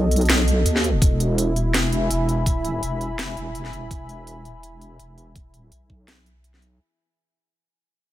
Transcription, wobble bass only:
Already playing: B1
0.66 D#2
1.02 E1
2.10 E1
2.83 E1
3.37 E1
3.73 E1
3.91 E1
4.99 E1
5.49 D#1

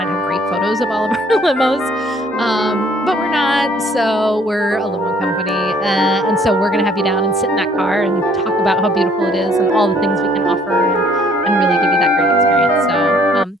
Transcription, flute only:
0.29 A#5
0.54 A#5
1.05 A5
1.31 A5
1.56 C6
2.33 C6
3.11 A#5
4.59 A5
4.70 G5
4.98 A#5
5.22 C6
5.47 D6
5.85 C6
5.95 A#5
6.21 A5
6.47 A#5
6.72 A5
6.95 G5
7.59 D#5
7.72 D5
7.97 F5
8.23 G5
8.46 A5
8.83 G5
8.95 F5
9.19 E5
9.44 F#5
9.69 E5
9.95 D5
10.70 A#5
10.95 G#5
11.43 G#6
11.68 G6
12.19 F6
12.69 D#6
12.94 D6

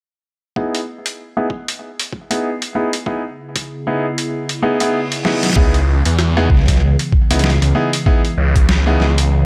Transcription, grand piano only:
0.56 B3 D#4 E4 G#4
1.37 B3 D#4 E4 G#4
2.31 B3 D#4 E4 G#4
2.75 B3 D#4 E4 G#4
3.06 B3 D#4 E4 G#4
3.87 B3 D#4 E4 G#4
4.63 B3 D#4 E4 G#4
4.81 B3 D#4 E4 G#4
5.25 B3 D#4 E4 G#4
5.56 B3 D#4 E4 G#4
6.37 B3 D#4 E4 G#4
7.31 B3 D#4 E4 G#4
7.75 B3 D#4 E4 G#4
8.06 B3 D#4 E4 G#4
8.87 B3 D#4 E4 G#4

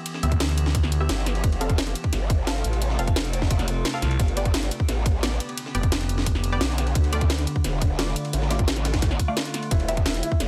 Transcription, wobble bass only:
1.09 G1
1.44 F1
2.13 G1
2.64 A1
2.99 F1
4.20 G1
4.88 A1
6.61 B1
6.95 D2
7.64 E1
8.33 A1
9.71 E1
10.40 F1

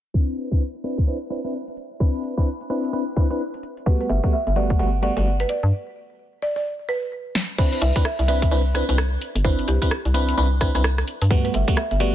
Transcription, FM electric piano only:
0.14 C4 D4 E4 B4
0.52 C4 D4 E4 B4
0.84 C4 D4 E4 B4
1.07 C4 D4 E4 B4
1.30 C4 D4 E4 B4
1.44 C4 D4 E4 B4
2.00 C4 D4 E4 B4
2.37 C4 D4 E4 B4
2.70 C4 D4 E4 B4
2.93 C4 D4 E4 B4
3.16 C4 D4 E4 B4
3.30 C4 D4 E4 B4
3.86 G3 A3 B3 F#4
4.24 G3 A3 B3 F#4
4.56 G3 A3 B3 F#4
4.79 G3 A3 B3 F#4
5.03 G3 A3 B3 F#4
5.17 G3 A3 B3 F#4
7.58 C4 D4 E4 B4
7.96 C4 D4 E4 B4
8.28 C4 D4 E4 B4
8.51 C4 D4 E4 B4
8.75 C4 D4 E4 B4
8.89 C4 D4 E4 B4
9.44 C4 D4 E4 B4
9.82 C4 D4 E4 B4
10.14 C4 D4 E4 B4
10.38 C4 D4 E4 B4
10.61 C4 D4 E4 B4
10.75 C4 D4 E4 B4
11.30 G3 A3 B3 F#4
11.68 G3 A3 B3 F#4
12.00 G3 A3 B3 F#4

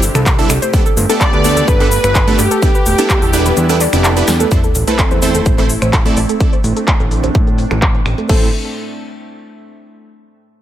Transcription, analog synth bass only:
0.15 C2
0.50 C2
0.97 G1
1.33 D2
1.68 G1
2.04 G1
2.39 G1
2.86 E1
3.22 E1
3.57 E2
3.93 F1
4.28 E2
4.75 A1
5.11 E2
5.46 A1
5.82 A1
6.17 A1
6.64 A1
7.00 A1
7.35 A2
7.71 A1
8.06 A1
8.29 A1

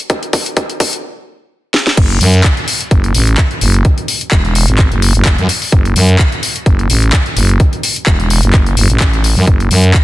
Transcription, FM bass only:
1.97 F#1
2.21 F#2
2.91 F#1
3.15 A1
3.61 F#1
4.32 E1
4.68 G#1
4.91 F#1
5.15 F#1
5.38 F#2
5.72 F#1
5.96 F#2
6.66 F#1
6.89 A1
7.36 F#1
8.07 E1
8.43 F#1
8.77 F#1
8.90 A1
9.37 F#2
9.47 F#1
9.71 F#2

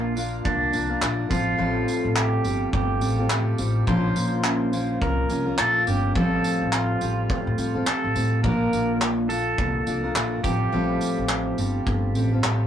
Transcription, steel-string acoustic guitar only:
Already playing: A#2 F3 A#3 D4 F4 A#4
0.15 A#3 D4 F4 A#4
0.72 A#3 D4 F4 A#4
0.89 A#3 D4 F4 A#4
1.01 A#3 D4 F4 A#4
1.29 G3 C4 F4 A4
1.58 A2 F3 G3 C4 F4 A4
2.44 G3 C4 F4 A4
3.01 G3 C4 F4 A4
3.18 G3 C4 F4 A4
3.29 G3 C4 F4 A4
3.58 G3 C4 F4 A4
3.87 A#2 F3 A#3 C#4 F4 A#4
4.72 A#3 C#4 F4 A#4
5.29 A#3 C#4 F4 A#4
5.46 A#3 C#4 F4 A#4
5.58 A#3 C#4 F4 A#4
5.86 A#3 C#4 F4 A#4
6.15 A2 F3 G3 C4 F4 A4
7.00 G3 C4 F4 A4
7.58 G3 C4 F4 A4
7.74 G3 C4 F4 A4
7.86 G3 F4
8.15 G3 C4 F4 A4
8.43 A#2 F3 A#3 D4 F4 A#4
9.29 A#3 D4 F4
9.86 A#3 D4 F4 A#4
10.03 A#3 D4 F4 A#4
10.15 A#3 D4 F4 A#4
10.43 G3 C4 F4 A4
10.72 A2 F3 G3 C4 F4 A4
11.58 G3 C4 F4 A4
12.15 G3 C4 F4 A4
12.32 G3 C4 F4 A4
12.44 G3 C4 F4 A4

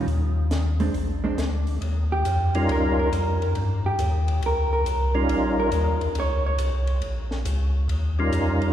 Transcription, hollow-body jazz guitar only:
0.80 G#3 C4 D4
1.24 G#3 C4 D4
2.12 G4
2.72 A#4
2.99 A#4
3.86 G4
4.46 A#4
4.73 A#4
5.60 A#4
6.20 C#5
6.46 C#5

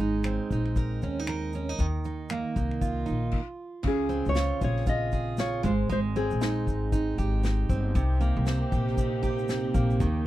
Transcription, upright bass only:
Already playing: G#1
0.50 A#1
1.02 D#2
1.79 D#2
2.56 C2
3.08 A#1
3.84 C#2
4.26 C#2
4.61 A#1
5.64 G#1
5.90 G#1
6.31 A#1
6.67 G#1
7.18 G#1
7.69 G1
7.95 C2
8.36 C2
8.72 A#1
9.74 A#1
10.00 D#2

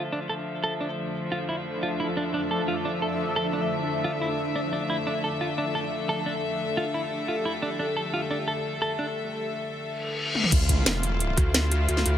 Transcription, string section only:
Already playing: D3 F3 A3 E5
5.07 A4
10.52 D3 A3 E4 F4

